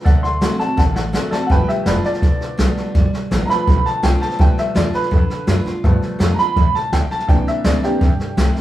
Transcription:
0.05 upright bass D2, upright piano A4 D5 F#5, kick, snare
0.22 upright piano A4 D5 F#5, clean electric guitar C6, snare
0.41 steel-string acoustic guitar D3 A3 C4 F#4, upright piano A4 D5 F#5, snare, hi-hat pedal
0.59 steel-string acoustic guitar C4 F#4, upright piano A4 D5 F#5, clean electric guitar A5, muted upright bass stroke, snare
0.77 upright bass A1, steel-string acoustic guitar A2, upright piano A4 D5 F#5, kick, snare
0.95 upright piano A4 D5 F#5, snare
1.13 steel-string acoustic guitar D3 A3 C4 F#4, upright piano A4 D5 F#5, snare, hi-hat pedal
1.31 steel-string acoustic guitar C4 F#4, upright piano A4 D5 A5, muted upright bass stroke, snare
1.47 upright bass G1, upright piano F3 F#5, steel-string acoustic guitar G3, kick, snare
1.51 upright piano A3 B3 B4 G5
1.68 upright piano G4 E5, muted upright bass stroke, snare
1.86 upright bass F1, steel-string acoustic guitar G3 B3 F4, upright piano B4 D5, snare, hi-hat pedal
2.04 upright piano D5, muted upright bass stroke, snare
2.13 snare
2.22 upright bass A1, steel-string acoustic guitar D3, kick, snare
2.40 muted upright bass stroke, snare
2.57 upright bass B1, steel-string acoustic guitar G3 B3 F4, snare, hi-hat pedal
2.77 snare
2.95 upright bass G1, steel-string acoustic guitar G3, kick, snare
3.12 muted upright bass stroke, snare
3.31 upright bass A1, steel-string acoustic guitar G3 B3 F4, snare, hi-hat pedal
3.46 upright piano F3 A3 A#5, steel-string acoustic guitar F4, muted upright bass stroke
3.50 upright piano B3 B5, steel-string acoustic guitar B3, snare
3.67 upright bass B1, steel-string acoustic guitar D3, kick, snare
3.86 upright piano A5, snare
4.03 upright bass C2, steel-string acoustic guitar G3 B3 F4, upright piano G5, snare, hi-hat pedal
4.20 steel-string acoustic guitar B3 F4, upright piano A5, snare
4.31 snare
4.39 upright bass D2, upright piano F3 A3 B3 G5, steel-string acoustic guitar G3, kick, snare
4.57 upright piano E5, muted upright bass stroke, snare
4.75 upright bass E2, steel-string acoustic guitar G3 B3 F4, upright piano D5, snare, hi-hat pedal
4.93 steel-string acoustic guitar B3 F4, upright piano B4, muted upright bass stroke, snare
5.03 snare
5.11 upright bass F2, steel-string acoustic guitar D3, kick, snare
5.30 muted upright bass stroke, snare
5.47 upright bass F#2, steel-string acoustic guitar G3 B3 F4, snare, hi-hat pedal
5.66 steel-string acoustic guitar B3 F4, muted upright bass stroke, snare
5.84 upright bass G2, upright piano F3 A3 B3, steel-string acoustic guitar G3, kick, snare
6.02 muted upright bass stroke, snare
6.19 upright bass F2, steel-string acoustic guitar G3 B3 F4, snare, hi-hat pedal
6.34 upright piano A#5
6.38 steel-string acoustic guitar B3 F4, upright piano B5, snare
6.56 upright bass E2, steel-string acoustic guitar A2, kick, snare
6.75 upright piano A5, snare
6.92 upright bass D2, steel-string acoustic guitar B2, upright piano G5, snare, hi-hat pedal
7.10 upright piano A5, muted upright bass stroke, snare
7.19 snare
7.28 upright bass C2, steel-string acoustic guitar C3, upright piano E3 A#3 D4 G5, kick, snare
7.47 upright piano E5, snare
7.64 upright bass D2, steel-string acoustic guitar E3 A#3 C4 E4, upright piano D5, snare, hi-hat pedal
7.83 upright piano E3 A#3 D4 G4, steel-string acoustic guitar C4 E4, snare
8.01 upright bass E2, steel-string acoustic guitar G2, kick, snare
8.19 muted upright bass stroke, snare
8.37 upright bass C2, steel-string acoustic guitar E3 A#3 C4 E4, snare, hi-hat pedal
8.55 steel-string acoustic guitar C4 E4, snare

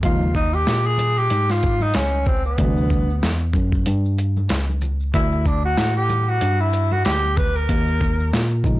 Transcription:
0.02 tine electric piano D#2 C#3 F3 G#3 D#4, tenor saxophone F4, kick, closed hi-hat, maracas
0.21 maracas
0.35 tenor saxophone D#4, kick, shaker, maracas
0.53 tenor saxophone G4, maracas
0.66 tine electric piano A#2, snare, closed hi-hat, low conga, maracas
0.84 tenor saxophone G#4, maracas
0.98 closed hi-hat, high conga, low conga, maracas, shaker
1.16 tenor saxophone G4, maracas
1.30 tine electric piano G#2, closed hi-hat, high conga, maracas
1.49 tenor saxophone F4, snare, maracas
1.63 kick, closed hi-hat, maracas, shaker
1.80 tenor saxophone D#4, high conga, maracas
1.94 tine electric piano C#2, tenor saxophone C#4, snare, closed hi-hat, maracas
2.13 high conga, maracas
2.26 tenor saxophone C4, kick, low conga, shaker, maracas
2.45 tenor saxophone B3, maracas
2.58 tine electric piano D2 C3 E3 G3 C4, kick, closed hi-hat, maracas
2.66 tine electric piano D4
2.77 maracas
2.90 kick, shaker, maracas
3.10 maracas
3.22 tine electric piano E2, snare, closed hi-hat, low conga, maracas
3.41 maracas
3.53 tine electric piano F#2, kick, high conga, low conga, maracas, shaker
3.72 kick, maracas
3.86 tine electric piano G2, closed hi-hat, high conga, maracas
4.05 maracas
4.18 closed hi-hat, shaker, maracas
4.37 high conga, maracas
4.49 tine electric piano C#2, snare, closed hi-hat, maracas
4.69 high conga, maracas
4.81 low conga, shaker, maracas
5.00 maracas
5.14 tine electric piano D2, tenor saxophone E4, kick, closed hi-hat, maracas
5.32 maracas
5.45 tenor saxophone D4, kick, maracas, shaker
5.64 tenor saxophone F#4, maracas
5.77 tine electric piano A2, snare, closed hi-hat, low conga, maracas
5.95 tenor saxophone G4, maracas
6.09 high conga, low conga, maracas, shaker
6.28 tenor saxophone F#4, maracas
6.41 tine electric piano G2, closed hi-hat, high conga, maracas
6.60 tenor saxophone E4, maracas
6.73 closed hi-hat, shaker, maracas
6.91 tenor saxophone F#4, high conga, maracas
7.05 tine electric piano D2, tenor saxophone G4, snare, closed hi-hat, maracas
7.24 high conga, maracas
7.36 tenor saxophone B4, kick, low conga, shaker, maracas
7.55 tenor saxophone A#4, maracas
7.69 tine electric piano D#2, kick, closed hi-hat, maracas
7.87 maracas
8.01 kick, maracas, shaker
8.20 maracas
8.32 tine electric piano A#2, snare, closed hi-hat, low conga, maracas
8.51 maracas
8.64 tine electric piano C#3 F3 G#3 D#4, kick, high conga, low conga, maracas, shaker

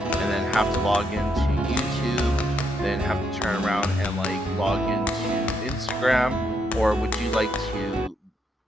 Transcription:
Already playing: nylon-string guitar B2 E3 G#3 B3 E4
0.00 nylon-string guitar G#3 B3 E4
0.04 nylon-string guitar E3 G#3 B3 E4
0.09 nylon-string guitar G#3 B3 E4
0.13 upright bass E2, nylon-string guitar B2 E3 G#3 B3 E4, clap
0.53 upright bass E1, nylon-string guitar B2 E3 G#3 B3 E4, muted nylon-string guitar stroke, clap
0.74 upright bass E2, nylon-string guitar G#3 B3 E4, clap
0.94 nylon-string guitar E3 G#3 B3 E4, muted nylon-string guitar stroke, clap
1.15 upright bass E1, nylon-string guitar G#3 B3 E4
1.35 upright bass C#2, nylon-string guitar C#3 F3 G#3 C#4 F4, muted nylon-string guitar stroke
1.47 nylon-string guitar F3 G#3 C#4 F4
1.52 nylon-string guitar F3 G#3 C#4 F4
1.56 nylon-string guitar C#3 F3 G#3 C#4 F4
1.64 nylon-string guitar F3 G#3 C#4 F4
1.68 nylon-string guitar F3 G#3 C#4 F4
1.73 nylon-string guitar F3 G#3 C#4 F4
1.77 upright bass C#3, nylon-string guitar C#3 F3 G#3 C#4 F4, clap
2.17 upright bass C#2, nylon-string guitar C#3 F3 G#3 C#4 F4, muted nylon-string guitar stroke, clap
2.39 upright bass C#3, nylon-string guitar G#3 C#4 F4, clap
2.59 nylon-string guitar F3 G#3 C#4 F4, muted nylon-string guitar stroke, clap
2.79 upright bass C#2, nylon-string guitar G#3 C#4 F4
2.99 upright bass F#2, nylon-string guitar F#3 G#3 C#4 G#4
3.21 nylon-string guitar G#3 C#4 G#4
3.41 upright bass F#3, nylon-string guitar G#3 C#4 G#4, clap
3.49 nylon-string guitar F#3 G#3 C#4 G#4
3.53 nylon-string guitar F#3 G#3 C#4 G#4
3.58 nylon-string guitar F#3 G#3 C#4 G#4
3.62 nylon-string guitar F#3 G#3 C#4 G#4
3.83 upright bass F#2, muted nylon-string guitar stroke, clap
4.04 upright bass F#3, clap
4.24 nylon-string guitar F#3 G#3 C#4 G#4, clap
4.45 upright bass F#2, nylon-string guitar F#3 G#3 C#4 G#4
4.65 upright bass A1, nylon-string guitar E3 A3 B3 E4
4.86 nylon-string guitar A3 B3 E4
5.06 upright bass A2, nylon-string guitar A3 B3 E4, clap
5.19 nylon-string guitar E3 A3 B3 E4
5.23 nylon-string guitar E3 A3 B3 E4
5.27 nylon-string guitar E3 A3 B3 E4
5.49 upright bass A1, muted nylon-string guitar stroke, clap
5.69 upright bass A2, clap
5.89 nylon-string guitar E3 A3 B3 E4, clap
6.09 upright bass A1, nylon-string guitar E3 A3 B3 E4
6.30 upright bass E1, nylon-string guitar E2 B2 E3 G#3 B3 E4
6.50 nylon-string guitar G#3 B3 E4
6.71 upright bass B1, muted nylon-string guitar stroke, clap
6.91 nylon-string guitar G#3 B3 E4 F#4
7.11 nylon-string guitar B2 E3 G#3 B3 E4 G#4, clap
7.32 nylon-string guitar G#3 B3 E4 B4, clap
7.53 upright bass A1, nylon-string guitar G#2, muted nylon-string guitar stroke, clap
7.73 nylon-string guitar A2 G#3 B3 E4 G#4
7.93 upright bass B1, nylon-string guitar B2 F#3 B3 D#4 F#4

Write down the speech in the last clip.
and then have to log into youtube then have to turn around and like log into instagram or would you like to